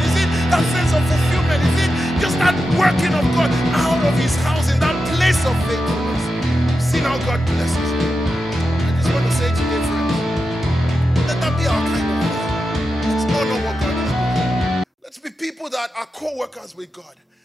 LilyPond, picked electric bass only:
\new Staff \with { instrumentName = "Picked electric bass" } { \clef bass \time 4/4 \key e \major \tempo 4 = 113 e,,8 e,,8 gis,,8 e,,8 e,,8 e,,8 e,,8 gis,,8 | fis,,8 fis,,8 ais,,8 fis,,8 b,,8 b,,8 b,,8 b,,8 | \key e \mixolydian e,,8 e,,8 b,,8 e,,8 e,,8 d,4 a,,8 | e,,8 e,,8 b,,8 e,,8 e,,8 d,4 a,,8 |
e,,8 e,,8 b,,8 e,,8 d,4 a,,4 | e,,8 e,,8 b,,8 e,,8 d,4 a,,4 | d,8 d,8 a,8 d,8 d,8 b,,4 fis,8 | }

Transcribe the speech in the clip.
Is it that sense of fulfillment? Is it just that working of God out of his house in that place of faithfulness? See how God blesses me. And I just want to say today, friends, let that be our kind of vibe. Let's honor what God is doing. Let's be people that are co workers with God.